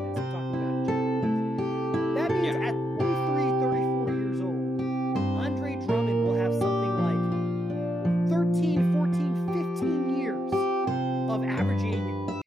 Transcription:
Already playing: G2 C4 E4 G4 D5
0.16 C3 C5
0.53 E4
0.88 A4
1.22 A3 E4
1.58 G4
1.94 E4
2.29 C3 A4
2.99 C3 C4 E4 G4
3.72 E4
4.07 C4 E4
4.79 G4
5.15 G2 C5
5.88 A#2 A#4
6.26 D4
6.61 G4
6.98 F3 F4
7.32 F4
7.70 D4
8.05 F3
8.76 F3 G4
9.12 F4
9.48 G4
9.82 C4 G4
10.52 G4
10.87 C3 C5
11.57 G2 B4
11.93 B4
12.28 E5

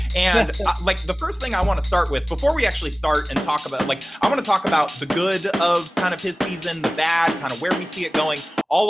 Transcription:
Already playing: A#1
0.10 tambourine
0.21 tambourine
0.32 tambourine
0.54 tambourine
0.64 tambourine
0.75 tambourine
0.97 tambourine
1.08 tambourine
1.19 tambourine
1.40 tambourine
1.51 tambourine
1.62 A#1, tambourine
1.84 tambourine
1.95 tambourine
2.06 tambourine
2.27 tambourine
2.38 tambourine
2.49 tambourine
2.71 tambourine
2.82 tambourine
2.93 tambourine
3.14 tambourine
3.25 tambourine
3.36 kick, snare, closed hi-hat
3.47 closed hi-hat
3.58 open hi-hat
3.69 closed hi-hat
3.80 kick, snare, closed hi-hat
3.91 closed hi-hat
4.01 open hi-hat
4.12 closed hi-hat
4.23 kick, snare, closed hi-hat
4.34 closed hi-hat
4.45 open hi-hat
4.56 closed hi-hat
4.67 kick, snare, closed hi-hat
4.77 closed hi-hat
4.88 open hi-hat
4.99 closed hi-hat
5.10 kick, snare, closed hi-hat
5.21 closed hi-hat
5.32 open hi-hat
5.43 closed hi-hat
5.54 kick, snare, closed hi-hat
5.64 closed hi-hat
5.75 open hi-hat
5.86 closed hi-hat
5.97 kick, snare, closed hi-hat
6.08 closed hi-hat
6.19 open hi-hat
6.30 closed hi-hat
6.41 kick, snare, closed hi-hat
6.51 closed hi-hat
6.62 open hi-hat
6.73 closed hi-hat
6.84 kick, snare, closed hi-hat
6.95 closed hi-hat
7.06 open hi-hat
7.17 closed hi-hat
7.27 kick, snare, closed hi-hat
7.38 closed hi-hat
7.49 open hi-hat
7.60 closed hi-hat
7.71 kick, snare, closed hi-hat
7.82 closed hi-hat
7.93 open hi-hat
8.04 closed hi-hat
8.14 kick, snare, closed hi-hat
8.25 closed hi-hat
8.36 open hi-hat
8.47 closed hi-hat
8.58 kick, snare, closed hi-hat

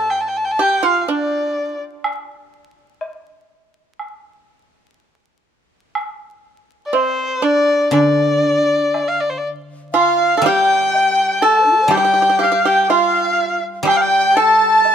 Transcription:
Already playing: A2 A5
0.10 G5, high woodblock
0.20 A5
0.28 G5
0.36 A5
0.45 G5
0.51 A5
0.59 G4 G5
0.83 F4 F5
1.01 F5
1.08 D4 D5
2.04 high woodblock
3.01 low woodblock
3.99 high woodblock
5.95 high woodblock
6.86 D5
6.93 C4 C5, low woodblock
7.42 D4 D5
7.91 D3 D4 D5, high woodblock
8.94 high woodblock, low woodblock
9.08 F5
9.20 D5
9.29 C5
9.37 D5
9.93 F4 F5, high woodblock
9.99 F5
10.37 A4
10.42 G3 G5
10.46 G4 G5
10.94 low woodblock
11.41 A4 A5
11.58 A4 C5
11.66 D4
11.71 F4
11.76 G4 A4
11.82 C5 D5
11.88 G3 G4 F5
11.92 G5, high woodblock
11.97 G4
12.05 G4
12.14 G4
12.22 G4
12.29 G4
12.39 G4 F5
12.43 G4 F5
12.52 G4
12.65 G4 G5
12.83 G5
12.90 F4 F5, high woodblock, low woodblock
13.83 G3 G4 G5
13.87 G5, high woodblock
13.97 F5 G5
14.01 G5
14.35 A4 A5
14.85 low woodblock

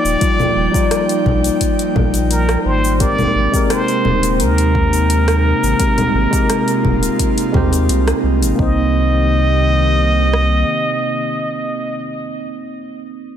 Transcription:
Already playing: F3 A#3 D#4 F4 D5 G5
0.05 D#1, cabasa
0.20 G3 D#4 F4 D5, kick, closed hi-hat, cabasa
0.40 low conga, cabasa
0.56 D#1
0.72 G3 D#4 F4, kick, closed hi-hat, cabasa
0.76 D5
0.91 cross-stick, closed hi-hat, cabasa
1.09 closed hi-hat, cabasa
1.26 A#1, kick, low conga
1.44 closed hi-hat, cabasa
1.61 kick, closed hi-hat, cabasa
1.79 closed hi-hat, cabasa
1.96 A#1, kick, low conga
2.14 closed hi-hat, cabasa
2.31 A#4, closed hi-hat, cabasa
2.49 cross-stick, closed hi-hat, cabasa
2.65 G#1 C5
2.85 cabasa
2.99 C3 G#3 C4 G4 A#4 D5, kick, closed hi-hat, cabasa
3.19 low conga, cabasa
3.35 G#1
3.51 G#3 C4 G4, kick, closed hi-hat, cabasa
3.56 A#4
3.70 C5, cross-stick, closed hi-hat, cabasa
3.88 closed hi-hat, cabasa
4.05 D#1, low conga
4.23 closed hi-hat, cabasa
4.40 D#2 A#4, closed hi-hat, cabasa
4.58 closed hi-hat, cabasa
4.75 kick
4.93 closed hi-hat, cabasa
5.10 closed hi-hat, cabasa
5.28 cross-stick, closed hi-hat, cabasa
5.63 G#1, cabasa
5.79 G#3 C4 F4 G4 A#4, kick, closed hi-hat, cabasa
5.98 closed hi-hat, low conga, cabasa
6.14 G#1
6.30 G#3 C4 G4, kick, closed hi-hat, cabasa
6.35 A#4
6.50 cross-stick, closed hi-hat, cabasa
6.68 closed hi-hat, cabasa
6.85 D#1, kick, low conga
7.03 closed hi-hat, cabasa
7.19 kick, closed hi-hat, cabasa
7.38 closed hi-hat, cabasa
7.52 D#2 G#3 C4 G4, kick, low conga
7.57 C5
7.73 closed hi-hat, cabasa
7.89 C2, closed hi-hat, cabasa
8.08 cross-stick, closed hi-hat, cabasa
8.24 C2
8.42 G#1, closed hi-hat, cabasa
8.55 C2 C3 D#3 A#3 C4 G4 D#5, kick
8.60 D#4 C5 D#5
10.33 cross-stick

